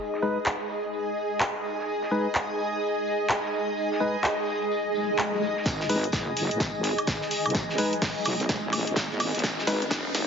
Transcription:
Already playing: G#4 D#5 G#5
0.14 snare
0.22 G#3 D#4 B4, tambourine
0.46 clap, open hi-hat
0.70 tambourine
0.84 closed hi-hat
0.93 tambourine
1.17 tambourine
1.40 clap
1.54 snare
1.64 tambourine
1.80 snare
1.88 tambourine
2.02 snare
2.11 G#3 D#4 B4, tambourine
2.35 clap, tambourine
2.59 tambourine
2.82 tambourine
3.06 tambourine
3.29 clap
3.44 snare
3.53 tambourine
3.77 tambourine
3.92 snare
4.00 G#3 D#4 B4, tambourine
4.24 clap, open hi-hat
4.48 tambourine
4.62 closed hi-hat
4.71 tambourine, swell
4.94 tambourine
5.18 clap, tambourine
5.33 snare
5.42 tambourine
5.57 snare
5.66 G#1, kick, snare, closed hi-hat, tambourine, riser, shaker
5.80 snare
5.89 G#3 D#4 B4, open hi-hat, tambourine, shaker
6.04 closed hi-hat, shaker
6.12 F#1, kick, snare, closed hi-hat, tambourine, shaker
6.37 open hi-hat, tambourine, shaker
6.51 G#1, closed hi-hat, shaker
6.60 kick, snare, closed hi-hat, tambourine, shaker
6.84 open hi-hat, tambourine, shaker
6.98 closed hi-hat, high woodblock, shaker
7.07 kick, snare, closed hi-hat, tambourine, shaker
7.21 snare
7.31 open hi-hat, tambourine, shaker
7.46 B1, closed hi-hat, high woodblock, shaker
7.50 closed hi-hat
7.55 kick, snare, closed hi-hat, tambourine, shaker
7.69 snare
7.78 G#3 D#4 B4, open hi-hat, tambourine, shaker
7.93 closed hi-hat, shaker
8.02 kick, snare, closed hi-hat, open hi-hat, shaker
8.25 B1, open hi-hat, tambourine, high woodblock, shaker
8.40 closed hi-hat, shaker
8.49 kick, snare, closed hi-hat, tambourine, shaker
8.64 A1
8.73 open hi-hat, tambourine, high woodblock, shaker
8.87 G#1, closed hi-hat, shaker
8.96 kick, snare, closed hi-hat, tambourine, shaker
9.11 G#1, snare
9.20 open hi-hat, tambourine, high woodblock, shaker
9.34 G#1, snare, closed hi-hat, shaker
9.39 closed hi-hat
9.44 G#1, kick, snare, closed hi-hat, tambourine, shaker
9.58 snare
9.67 G#3 D#4 B4, snare, open hi-hat, tambourine, shaker
9.82 closed hi-hat, shaker
9.91 F#1, kick, snare, closed hi-hat, tambourine, shaker
10.15 snare, open hi-hat, tambourine, shaker

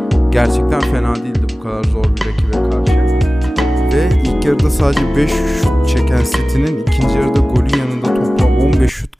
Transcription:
Already playing: G#3 A#3 C#4 D#4
0.11 B1 F#3 A#3 C#4 D#4, kick, closed hi-hat
0.45 F#3 A#3 C#4 F#4, closed hi-hat
0.81 B1, cross-stick, closed hi-hat
1.15 closed hi-hat
1.35 kick, closed hi-hat
1.49 closed hi-hat
1.70 G#1
1.83 G#1, kick, closed hi-hat
2.04 kick, closed hi-hat
2.17 G#1, closed hi-hat
2.21 cross-stick
2.38 kick
2.52 A#1 F#3 A#3 C#4 F#4, closed hi-hat
2.72 closed hi-hat
2.86 B1 F#3 A#3 C#4 F#4, kick, closed hi-hat, shaker
2.91 D#4
3.08 shaker
3.21 D#4, kick, closed hi-hat, shaker
3.41 cross-stick, closed hi-hat, shaker
3.56 B1 F#3 A3 C#4 D#4 F#4, cross-stick, closed hi-hat, shaker
3.76 shaker
3.91 closed hi-hat
4.11 G#4, kick, shaker
4.25 E1 F#3 G#3 B3 D4, closed hi-hat, shaker
4.35 D#4
4.45 E1, shaker
4.59 E1, kick, closed hi-hat
4.80 kick, shaker
4.93 D1 F3 A3 C4 A4, closed hi-hat, shaker
4.97 E4, cross-stick
5.14 shaker
5.28 F3 A3 C4 E4, closed hi-hat, shaker
5.48 shaker
5.62 C#2 G#3 B3 D#4 B4, kick, closed hi-hat, shaker
5.66 E4
5.84 shaker
5.97 A#4, closed hi-hat, shaker
6.17 cross-stick, closed hi-hat, shaker
6.32 B1 A#4, cross-stick, closed hi-hat, shaker
6.52 shaker
6.67 closed hi-hat
6.87 G#4, kick, shaker
7.00 F#1 G#3 A#3 C#4 E4, closed hi-hat, shaker
7.22 A#1, shaker
7.36 A#1, kick, closed hi-hat
7.56 kick, shaker
7.69 closed hi-hat, shaker
7.73 cross-stick
7.90 shaker
8.04 G#3 A#3 C#4 F#4, closed hi-hat, shaker
8.24 shaker
8.38 B1 F#3 A#3 C#4 D#4 F#4, kick, closed hi-hat, shaker
8.60 shaker
8.73 D#4, kick, closed hi-hat, shaker

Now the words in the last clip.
gerçekten fena değildi bu kadar zor bir rakibe karşı. Ve ilk yarıda sadece 5 şut çeken City'nin ikinci yarıda golün yanında toplam 15 şut